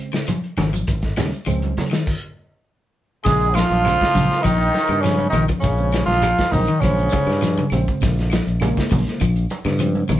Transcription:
Already playing: C#3 G#3 C4
0.13 C#3, snare, claves, shekere
0.28 F3, closed hi-hat, high conga, low conga, shekere
0.44 closed hi-hat
0.57 G#1 D#3, snare, closed hi-hat, high conga, low conga, claves, shekere
0.73 F3, closed hi-hat, high conga, shekere
0.87 G#1, kick, closed hi-hat, shekere
1.02 kick, snare, closed hi-hat
1.16 D#2 C#3 G3 G#3 C#4, snare, closed hi-hat, high conga, claves, shekere
1.33 closed hi-hat, shekere
1.46 C#2 C#3 F3 G#3 C4, closed hi-hat, claves, shekere
1.62 closed hi-hat, high conga
1.77 snare, open hi-hat, high conga, low conga, shekere
1.91 D#3, snare, closed hi-hat, shekere
2.07 kick, crash
3.24 A#1 C#3 G#3 G#4, kick, snare, closed hi-hat, shekere
3.40 closed hi-hat, shekere
3.53 F3 F4, closed hi-hat, claves, shekere
3.57 snare
3.70 A#1, closed hi-hat, high conga, shekere
3.85 C#3 G#3 C4, closed hi-hat, high conga, claves, shekere
4.01 kick, snare, closed hi-hat, shekere
4.15 A#1 C#3, kick, open hi-hat, high conga, low conga, shekere
4.31 snare, closed hi-hat, shekere
4.42 A#1 D#3 F3 D#4, kick, closed hi-hat, high conga, claves
4.46 shekere
4.61 closed hi-hat, shekere
4.74 snare, closed hi-hat, high conga, shekere
4.89 G2, muted clean electric guitar stroke, closed hi-hat, low conga, claves, shekere
5.01 C#3 F3 C#4, shekere
5.05 G#3 C4, snare, closed hi-hat
5.18 high conga, shekere
5.30 A#1 D#3 D#4, low conga, claves, shekere
5.34 closed hi-hat
5.48 F3, kick, closed hi-hat, shekere
5.59 C#3 C#4, shekere
5.64 A#1, kick, closed hi-hat
5.77 C#3 G#3 C4, shekere
5.92 G3, snare, closed hi-hat, claves, shekere
6.06 A#1 F3 F4, high conga, shekere
6.10 snare
6.22 F3, closed hi-hat, high conga, claves, shekere
6.38 kick, snare, closed hi-hat, shekere
6.52 A#1 C#3 D#3 G#3 C4 D#4, kick, open hi-hat, high conga, low conga, shekere
6.67 D#3, closed hi-hat, shekere
6.80 A#1 C#3 G#3 C#4 C5, kick, closed hi-hat, high conga, claves, shekere
6.97 closed hi-hat, shekere
7.10 C#3, kick, closed hi-hat, high conga, shekere
7.26 G2, closed hi-hat, claves, shekere
7.30 snare
7.42 F3, snare, closed hi-hat, shekere
7.57 C#3, closed hi-hat, high conga, shekere
7.70 A#1 C#3 G#3 C4, closed hi-hat, low conga, claves, shekere
7.87 kick, closed hi-hat, shekere
8.01 A#1 C#3, kick, snare, closed hi-hat, shekere
8.17 snare, closed hi-hat, shekere
8.30 F3, snare, closed hi-hat, claves, shekere
8.47 A#1, closed hi-hat, shekere
8.60 C#3 G#3 A#3, closed hi-hat, high conga, claves, shekere
8.76 kick, snare, closed hi-hat, shekere
8.91 A#1 C#3, kick, open hi-hat, high conga, low conga, shekere
9.07 snare, closed hi-hat, shekere
9.21 A#1 F3, kick, closed hi-hat, claves, shekere
9.36 closed hi-hat, shekere
9.50 closed hi-hat, high conga, shekere
9.64 G2 C#3, snare, closed hi-hat, low conga, claves, shekere
9.78 C#3 F3 G#3 C4, closed hi-hat, shekere
9.94 high conga, shekere
10.09 A#1 D#3, closed hi-hat, low conga, claves, shekere

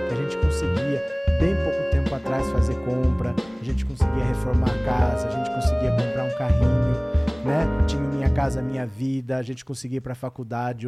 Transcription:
Already playing: F#3 C#4 F4 G#4 C5
0.09 A#4, closed hi-hat
0.28 closed hi-hat
0.41 kick, closed hi-hat
0.62 F2, closed hi-hat
0.76 C#5, snare
0.95 closed hi-hat
1.07 C#5, closed hi-hat
1.27 E2, kick, closed hi-hat
1.39 D#2 G3 C#4 F4 C#5, kick, closed hi-hat
1.60 closed hi-hat
1.72 closed hi-hat
1.93 kick, closed hi-hat
2.06 snare
2.24 G3 C#4 F4 C5, closed hi-hat
2.36 C#2 G3 C#4 F4 C5, closed hi-hat
2.58 kick, closed hi-hat
2.70 closed hi-hat
2.89 closed hi-hat
3.03 F2, kick, closed hi-hat
3.24 closed hi-hat
3.38 snare
3.56 closed hi-hat
3.68 C2, closed hi-hat
3.89 closed hi-hat
4.00 G#1 G#3 C4 G4 A#4, kick, closed hi-hat
4.21 closed hi-hat
4.33 closed hi-hat
4.53 G1, kick, closed hi-hat
4.66 C5, snare
4.85 G#3 C4 G4 C5, closed hi-hat
4.98 G#3 C4 G4 A#4 D#5, kick, closed hi-hat
5.19 closed hi-hat
5.31 F5, closed hi-hat
5.50 closed hi-hat
5.63 D#5, kick, closed hi-hat
5.84 A#1, closed hi-hat
5.98 C#5, snare
6.17 closed hi-hat
6.29 D5, closed hi-hat
6.49 B1, kick, closed hi-hat
6.60 A#1 G#3 B3 D4 A#4, kick, closed hi-hat
6.82 closed hi-hat
6.94 closed hi-hat
7.14 kick, closed hi-hat
7.27 snare
7.46 G#3 B3 D4 A#4, closed hi-hat
7.58 G#1 G#3 B3 D4 A#4, closed hi-hat
7.80 kick, closed hi-hat
7.92 closed hi-hat
8.11 closed hi-hat
8.25 B1, kick, closed hi-hat
8.45 closed hi-hat

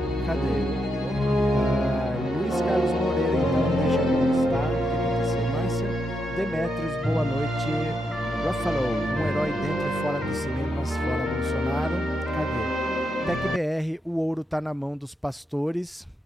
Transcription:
Already playing: D#4 F#4 D#5
0.00 C2 C3 G#4 G#5
0.17 F#3
0.35 C#3 G#3 C#4
0.54 F#4
0.72 D#3 D#4 D#5
0.92 G#4
1.10 C#2 C#3 G#3 C#4 F4 G#4
1.29 C#4
1.45 G#3 A#4
1.62 F4
1.79 G#4 C#5
1.96 G#4
2.13 D#2 D#3 F#4 A#4 D#5
2.32 A#3
2.51 F3 C#4 F4
2.72 D#4
2.93 F#3 F#4 A#4
3.14 C#5
3.33 F1 F2 F3 C4 F4 A4 C5
3.44 C#4
3.52 C4
3.60 C#4
3.69 C4
3.74 C#4 D#4 A4
3.86 C4
3.93 C#4 A4
4.04 C4
4.12 C5
4.31 D#5
4.50 A#1 A#2 A#3 C#4 A#4 C#5
4.72 F3
4.94 C#4
5.17 F4
5.40 A#4
5.63 C#5
5.84 C#5 F5
6.05 A#5
6.26 F5
6.46 A#4
6.65 C#4 D#5
6.84 F3
7.02 A#1 A#2 F3 D4 F4 A#4 F5
7.39 F4
7.75 D4
8.10 A1 A2 F3 D4 F4 A#4 D5
8.46 D#4
8.81 F4
9.15 G1 G2 G3 D4 F4 A#4 C5
9.51 D4
9.86 F4 A#4
10.21 D#2 D#3 G3 D#4 G4 A#4
10.56 D#4
10.73 F4
10.90 G4 A4 A#4
11.25 D#2 D#3 G3 C4 D#4 G4 A#4
11.60 G4
11.93 D#4
12.26 G3 C4 D#4 G4 C5
12.59 F4
12.93 G4
13.24 E1 E2 E3 G3 A#3 C4 G4 D5

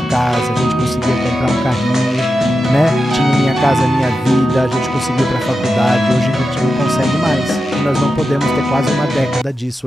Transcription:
Already playing: D#2 F#4
0.09 muted nylon-string guitar stroke, high conga, low conga, long guiro, maracas
0.32 A3 B3 F#4, high conga, maracas
0.56 E2 B2 D#3 A3 B3 D#4 F#4, high conga, short guiro, maracas
0.79 A3 B3 F#4, high conga, short guiro, maracas
1.02 G#2 B2 G#3 B3 E4 D#5, high bongo, high conga, long guiro, maracas
1.25 E2 C#5, high conga, maracas
1.48 B2 G#3 B3 E4, high bongo, high conga, short guiro, maracas
1.71 B1 G#2 B4 D#5, high bongo, short guiro, maracas
1.94 muted nylon-string guitar stroke, high bongo, high conga, long guiro, maracas
2.17 G#2 G#3 B3 E4 E5, high bongo, high conga, maracas
2.40 B1 B2 D#3 G#3 B3 E4, high bongo, low bongo, high conga, short guiro, maracas
2.63 G#3 B3 E4, high bongo, high conga, short guiro, maracas
2.86 B2 D#3 A3 B3 F#4 G#5, high bongo, high conga, long guiro, maracas
3.10 A2 D#4 F#5, high conga, maracas
3.33 B2 D#3 A3 B3 F#4, high bongo, high conga, short guiro, maracas
3.56 F#2 D#3 F#4 A5, high bongo, high conga, low conga, short guiro, maracas
3.79 muted nylon-string guitar stroke, high bongo, high conga, low conga, long guiro, maracas
4.02 A3 B3 F#4, high bongo, high conga, maracas
4.25 E2 B2 D#3 A3 B3 D#4 F#4, high bongo, low bongo, high conga, short guiro, maracas
4.49 A3 B3 F#4, high bongo, high conga, short guiro, maracas
4.71 D#2 B2 G#3 B3 E4 B4, high bongo, high conga, long guiro, maracas
4.95 D#2 B4, high conga, maracas
5.18 B2 G#3 B3 E4, high bongo, high conga, short guiro, maracas
5.41 F#2 G#2 B4 D#5, high bongo, short guiro, maracas
5.64 G#2 E5, muted nylon-string guitar stroke, high bongo, high conga, long guiro, maracas
5.87 G#3 B3 E4, high bongo, high conga, maracas
6.10 B1 B2 D#3 G#3 B3 E4, high bongo, low bongo, high conga, short guiro, maracas
6.33 E2 G#3 B3 E4 C#5, high bongo, high conga, short guiro, maracas
6.57 F#2 B2 D#3 A3 B3 F#4 D#5, high bongo, high conga, long guiro, maracas
6.80 D#4, high conga, maracas
7.03 B2 D#3 A3 B3 F#4, high bongo, high conga, short guiro, maracas
7.26 F#2 F#4, high bongo, high conga, low conga, short guiro, maracas
7.49 muted nylon-string guitar stroke, high bongo, high conga, long guiro, maracas
7.72 A3 B3 F#4, high bongo, high conga, maracas
7.94 E2 B2 D#3 A3 B3 D#4 F#4, low bongo, high conga, short guiro, maracas
8.18 A3 B3 F#4, low bongo, high conga, short guiro, maracas
8.40 D#2 B2 G#3 B3 E4 B4, high bongo, high conga, long guiro, maracas
8.64 D#2 B4, high conga, maracas
8.87 B2 G#3 B3 E4, high bongo, high conga, short guiro, maracas
9.10 B1 F#2 B4 D#5, high bongo, short guiro, maracas
9.33 B2 F#5, muted nylon-string guitar stroke, high bongo, high conga, long guiro, maracas

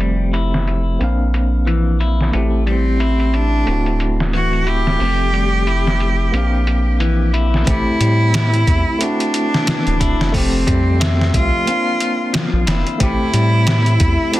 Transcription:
Already playing: F1 F3 A3 C4 G4
0.00 G3, closed hi-hat
0.33 E4, closed hi-hat
0.54 snare
0.67 closed hi-hat
0.99 A#1 A#3 C4 D4, closed hi-hat
1.04 F5
1.34 closed hi-hat
1.67 E3, closed hi-hat
2.00 E4, closed hi-hat
2.21 snare
2.32 A1 A3 C4 E4, closed hi-hat
2.37 G4
2.67 G3 C4, closed hi-hat
3.00 E4, closed hi-hat
3.20 closed hi-hat
3.34 D4, closed hi-hat
3.66 D1 A3 C4 E4, closed hi-hat
3.71 F#4
3.86 closed hi-hat
4.00 closed hi-hat
4.20 snare
4.33 E3 F#4, closed hi-hat
4.53 closed hi-hat
4.67 E4 G4, closed hi-hat
4.87 snare
4.99 F1 F3 A3 C4, open hi-hat
5.04 G4
5.33 G3, closed hi-hat
5.67 E4, closed hi-hat
5.87 snare
6.00 closed hi-hat
6.32 A#1 A#3 C4 D4, closed hi-hat
6.37 F5
6.67 closed hi-hat
7.00 E3, closed hi-hat
7.33 E4, closed hi-hat
7.54 snare
7.66 A1 A3 C4 E4, kick, closed hi-hat
7.71 G4
8.00 A2 G3, closed hi-hat
8.34 E4, snare, closed hi-hat
8.54 closed hi-hat
8.67 E2, kick, closed hi-hat
8.99 A3 C4 D4 E4, closed hi-hat
9.04 F#4
9.20 closed hi-hat
9.34 closed hi-hat
9.54 snare
9.67 E3, snare, closed hi-hat
9.87 D1, closed hi-hat
10.00 E4, kick, closed hi-hat
10.20 F1, snare
10.32 F3 A3 C4, kick, open hi-hat
10.38 G4
10.66 F2 G3, kick, closed hi-hat
11.00 E5, snare, closed hi-hat
11.21 snare
11.34 C2 F4, kick, closed hi-hat
11.66 A#3 C4 D4, closed hi-hat
11.71 F5
12.00 closed hi-hat
12.33 F3, snare, closed hi-hat
12.53 A#1
12.67 F1 E4, snare, closed hi-hat
12.87 closed hi-hat
12.98 A1 A3 C4 E4, kick, closed hi-hat
13.03 E4 G4
13.34 A2 G3, closed hi-hat
13.67 E4, snare, closed hi-hat
13.86 closed hi-hat
14.00 E2, kick, closed hi-hat
14.32 A3 C4 D4 E4, closed hi-hat

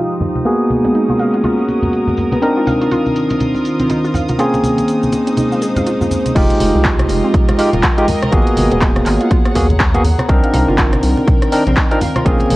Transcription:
Already playing: F3 G#3 D#4 F4 G4 C5 F5 G5 D#6
0.11 cabasa
0.21 muted conga, low conga, cabasa
0.35 closed hi-hat, high conga, cabasa
0.45 G#3 A#3 B3 F#4 G#4 F#5 A#5, closed hi-hat, muted conga, cabasa
0.70 closed hi-hat, high conga, cabasa
0.84 B3 C#4, closed hi-hat, muted conga, cabasa
0.95 D#4, closed hi-hat, cabasa
1.06 F4 A#4, muted conga, high conga, cabasa
1.19 F5, closed hi-hat, cabasa
1.34 F4 F#4, closed hi-hat, cabasa
1.44 F4, closed hi-hat, muted conga, high conga, cabasa
1.59 cabasa
1.68 closed hi-hat, muted conga, cabasa
1.82 closed hi-hat, high conga, low conga, cabasa
1.93 closed hi-hat, cabasa
2.07 muted conga, low conga, cabasa
2.17 closed hi-hat, low conga, cabasa
2.32 B3, closed hi-hat, muted conga, high conga, cabasa
2.42 D#3 C4 D4 D#4 A#4 C5, closed hi-hat, cabasa
2.57 F4
2.67 F5, closed hi-hat, muted conga, high conga, cabasa
2.81 F4, closed hi-hat, cabasa
2.91 F4, closed hi-hat, muted conga, cabasa
3.02 F4, cabasa
3.07 high conga
3.16 closed hi-hat, cabasa
3.30 closed hi-hat, muted conga, cabasa
3.41 closed hi-hat, high conga, cabasa
3.55 muted conga, cabasa
3.65 closed hi-hat, cabasa
3.79 C4, closed hi-hat, high conga, cabasa
3.90 D#4, closed hi-hat, muted conga, cabasa
4.04 F4, cabasa
4.14 F5, muted conga, low conga, cabasa
4.28 F4, closed hi-hat, high conga, cabasa
4.38 A#3 C4 C#4 F4 G#4 C5 G#5, closed hi-hat, cabasa
4.54 muted conga, cabasa
4.64 closed hi-hat, high conga, cabasa
4.78 closed hi-hat, muted conga, cabasa
4.88 D#4 C5, closed hi-hat, cabasa
5.03 high conga, cabasa
5.12 closed hi-hat, muted conga, cabasa
5.27 G#3 C4, closed hi-hat, cabasa
5.37 D#4, closed hi-hat, muted conga, high conga, cabasa
5.52 F4, cabasa
5.62 G#4, closed hi-hat, cabasa
5.76 F5, closed hi-hat, muted conga, high conga, low conga, cabasa
5.86 F4, closed hi-hat, cabasa
6.01 F4, muted conga, low conga, cabasa
6.11 closed hi-hat, low conga, cabasa
6.26 closed hi-hat, high conga, cabasa
6.35 F1 G#3 D#4 F4 G4 D#5 G5, kick, closed hi-hat, crash
6.50 closed hi-hat, muted conga
6.57 F1 A#4, open hi-hat, high conga
6.75 C2
6.85 kick, clap, closed hi-hat, muted conga
6.91 D#5
6.99 cross-stick, closed hi-hat, high conga
7.09 F1, open hi-hat, muted conga
7.24 C4
7.34 D#4, kick, closed hi-hat, high conga
7.48 F4, cross-stick, closed hi-hat, muted conga
7.58 G#3 D#4 F4 G4 F5, open hi-hat
7.73 D#1 F4, closed hi-hat, muted conga, high conga
7.83 F4, kick, clap, closed hi-hat
7.97 G#3 D#4 F4 G4, closed hi-hat
8.08 open hi-hat, muted conga, low conga
8.22 cross-stick, closed hi-hat, high conga
8.32 G#1 A#3 B3 F#4 G#4 F#5 A#5, kick, closed hi-hat, muted conga
8.47 closed hi-hat
8.57 G#1, open hi-hat, high conga
8.67 C#5
8.71 D#1 B3, closed hi-hat, muted conga
8.82 D#4, kick, clap, closed hi-hat
8.96 F4, cross-stick, closed hi-hat, muted conga, high conga
9.06 G#1 F5, clap, open hi-hat
9.21 F4 F#5, closed hi-hat
9.31 F4, kick, closed hi-hat, muted conga, high conga
9.45 cross-stick, closed hi-hat
9.55 D#2 A#3 B3 F#4 G#4, kick, open hi-hat, muted conga
9.70 closed hi-hat, high conga, low conga
9.80 kick, clap, closed hi-hat
9.94 A#3 B3 F#4 G#4, closed hi-hat, muted conga, low conga
10.04 open hi-hat, low conga
10.18 B3, cross-stick, closed hi-hat, muted conga, high conga
10.29 C2 D#3 C4 D4 D#4 A#4 D5, kick, closed hi-hat
10.44 F4, closed hi-hat
10.54 C2 F5, open hi-hat, muted conga, high conga
10.68 G1 F4
10.78 F4, kick, clap, closed hi-hat, muted conga
10.92 cross-stick, closed hi-hat, high conga
11.03 C2, open hi-hat
11.17 G5, muted conga
11.28 kick, closed hi-hat, high conga
11.42 cross-stick, closed hi-hat, muted conga
11.52 C4 D4 D#4 A#4, open hi-hat
11.67 A#1 C4, closed hi-hat, high conga
11.77 D#4, kick, clap, closed hi-hat, muted conga
11.91 C4 D4 D#4 F4 A#4, closed hi-hat
12.01 F5, open hi-hat, muted conga, low conga
12.16 F4, cross-stick, closed hi-hat, high conga
12.25 A#1 A#3 C4 C#4 F4 G#4 C5 G#5, kick, closed hi-hat
12.40 closed hi-hat, muted conga
12.45 G#5
12.50 A#1, open hi-hat, high conga

